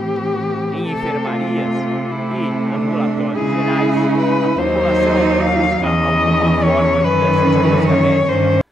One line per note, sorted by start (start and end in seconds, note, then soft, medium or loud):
0.00 0.87 A2 medium
0.00 0.87 E3 medium
0.00 0.82 C4 medium
0.00 0.85 G4 medium
0.85 3.36 C3 medium
0.85 2.10 A3 medium
0.85 2.08 C4 medium
0.85 1.29 A4 loud
1.27 2.12 F4 loud
2.09 3.36 A3 medium
2.09 2.73 C4 medium
2.09 2.94 E4 medium
2.72 3.35 D4 medium
3.34 4.57 C#3 medium
3.34 4.57 G#3 medium
3.34 4.60 E4 medium
3.34 4.13 G#4 loud
4.17 4.60 B4 loud
4.57 5.79 D#2 loud
4.57 5.83 F#3 loud
4.57 5.81 D#4 loud
4.57 5.43 C5 loud
5.41 5.84 F5 loud
5.81 7.04 E2 loud
5.81 7.05 E3 loud
5.81 7.02 C#4 loud
5.81 6.65 D#5 loud
6.63 7.06 C#5 loud
7.03 8.29 F#2 loud
7.03 8.27 D#3 loud
7.03 8.25 C#4 loud
7.03 7.87 B4 loud
7.87 8.30 C#5 loud
8.27 8.62 G2 loud
8.27 8.62 D#3 loud
8.27 8.62 C#4 loud
8.27 8.62 C5 loud